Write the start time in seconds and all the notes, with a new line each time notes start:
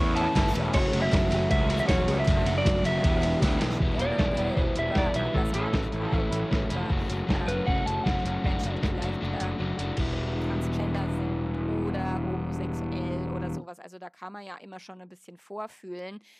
Already playing: E2 A2 E3 A3 B3 C#4 E4 C#6
0.15 A3 C#4 E4 A5, ride, tambourine
0.27 tambourine
0.34 G1 E3 A3 C#4 E4, kick, snare, ride, tambourine
0.38 E4
0.52 E1 B3, ride, tambourine
0.73 F#1 F#2 F#3 A3 C#4 F#4 C#5, kick, crash, tambourine
0.93 F#1 A3 C#4 F#4, ride
0.97 A3
1.02 E5
1.11 F#1 E3 F#3 A3 C#4 F#4, kick, snare, ride, tambourine
1.30 F#1 A3 C#4 F#4, ride, tambourine
1.34 A3
1.50 C#2 F#4 E5, kick, ride, tambourine
1.70 A3 C#4 F#4, ride, tambourine
1.80 E5
1.88 E1 F#3 A3 C#4 F#4 C#5, kick, snare, ride, tambourine
2.07 C#2 A3, ride, tambourine
2.20 E5
2.26 F#1 F#2 F#3 A3 D4 F#4, kick, ride, tambourine
2.45 F#1 A3 D4 F#4, ride, tambourine
2.58 D5, tambourine
2.65 F#1 F#3 A3 D4 F#4, kick, snare, ride, tambourine
2.75 tambourine
2.84 F#1 A3 D4 F#4 E5, ride, tambourine
2.88 A3
3.03 E1 E2 E3 B3 E4 G4, kick, ride, tambourine
3.14 tambourine
3.21 D4 E4 G4, ride, tambourine
3.27 B3
3.41 D2 E3 B3 E4, kick, snare, ride, tambourine
3.46 G4
3.60 B1 G3, snare, ride, tambourine
3.80 E1 E3 G3 B3 E4, kick
3.98 E1 E3 G3 B3 E4 D5, closed hi-hat
4.02 G3
4.18 E1 E3 G3 B3 E4, kick, snare
4.36 E1 E3 G3 B3 E4, closed hi-hat
4.53 E3 C5, kick
4.57 E1 G3 B3 E4
4.76 E1 E3 G3 B3 E4 E5, closed hi-hat
4.94 E1 E3 G3 B3 E4, kick, snare
4.98 D5
5.14 B1 E3 G3 B3 E4 E5, closed hi-hat
5.33 A1 A2 E3 A3 C#4 E4 A4, kick
5.53 A1 E3 A3 C#4 E4 A4, closed hi-hat
5.73 A1 E3 A3 C#4 E4, kick, snare
5.92 A1 E3 A3 C#4 E4, closed hi-hat
6.11 A1 A2 E3 A3 C#4 E4, kick
6.31 A1 E3 A3 C#4 E4, closed hi-hat
6.51 A1 E3 A3 C#4 E4, kick, snare
6.69 F1 E3 A3 C#4 E4, closed hi-hat
6.89 F#1 F#3 A3 C#4 F#4, kick
7.08 F#1 A3 C#4 F#4, closed hi-hat
7.27 F#1 F#3 A3 C#4 F#4, kick, snare
7.47 F#1 A3 C#4 F#4 B4, closed hi-hat
7.66 F#1 F#3 A3 C#4 F#4 F#5, kick
7.86 F#1 A5, closed hi-hat
8.04 F#1 F#3 A3 C#4 F#4 F#5, kick, snare
8.17 snare
8.25 F#1 A3 C#4 F#4, closed hi-hat
8.44 F#1 F#3 A3 D4 F#4, kick
8.64 F#1 A3 D4 F#4, closed hi-hat
8.81 F#1 F#3 A3 D4 F#4, kick, snare
9.01 F#1 A3 D4 F#4, closed hi-hat
9.21 F#1 F#3 A3 D4 F#4
9.40 F#1, closed hi-hat
9.58 F#1 F#3 A3 D4 F#4
9.78 F#1 A3 D4 F#4, closed hi-hat
9.96 E1 E3 G3 B3, kick, crash
10.00 E4
10.95 cross-stick